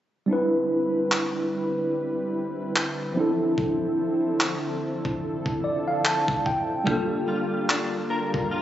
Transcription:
0.26 analog synth pad D3 G3 C4 E4 B4, tine electric piano G3 C4 D4
0.31 tine electric piano E4 B4
1.12 clap
2.76 clap
3.14 tine electric piano F3 C4 D4, analog synth pad F3 A4
3.19 tine electric piano E4 A4
3.58 kick
4.40 clap
5.05 kick
5.46 kick
5.64 tine electric piano D5
5.88 tine electric piano F5
6.05 tine electric piano A5, clap
6.28 kick
6.46 tine electric piano G5, kick
6.84 tine electric piano G3 A#3 D4, clean electric guitar G3, analog synth pad G3 A#3 F4 G4, kick
6.89 tine electric piano F4 A4
7.28 clean electric guitar F4
7.69 clean electric guitar D4, clap
8.10 clean electric guitar A#4
8.34 kick
8.51 clean electric guitar F4

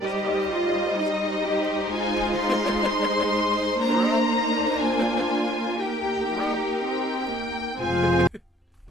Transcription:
Already playing: viola section G3
0.04 violin section D#4 C5 D#5, cello section G4
0.51 cello section F4
0.98 cello section D#4
1.44 cello section G4
1.90 viola section G#3, cello section F4, violin section G#5
2.39 violin section C6
2.86 cello section D#4
3.81 viola section A#3, cello section D4, violin section D4 A#5
4.29 cello section D#4
4.78 cello section F4, violin section G#5
5.79 violin section D#4 A#4 G5, cello section G4
6.81 viola section C4, violin section G5
7.31 viola section A#3
7.80 double bass section F1, cello section F2, french horn section F3 F4, viola section G#3 C4, clarinet F4, violin section G#4 F5 G#5, oboe C5

